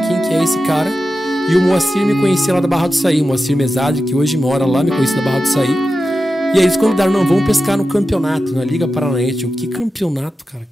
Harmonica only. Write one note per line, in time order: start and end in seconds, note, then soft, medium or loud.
0.00 0.43 E4 medium
0.42 0.77 F#4 medium
0.76 1.73 A4 medium
1.71 2.68 G#4 medium
4.91 4.99 D4 medium
4.91 4.98 F#4 medium
4.91 5.56 A4 medium
5.55 5.88 F#4 medium
5.87 6.84 E4 medium
6.85 6.91 B3 soft
6.85 6.91 D4 soft
6.85 7.78 F#4 medium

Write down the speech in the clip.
Quem que é esse cara? E o Moacir me conhecia lá da Barra do Saí, o Moacir Mesade, que hoje mora lá, me conhecia da Barra do Saí. E aí eles convidaram, não, vamos pescar no campeonato, na Liga Paranaense. Eu, que campeonato, cara?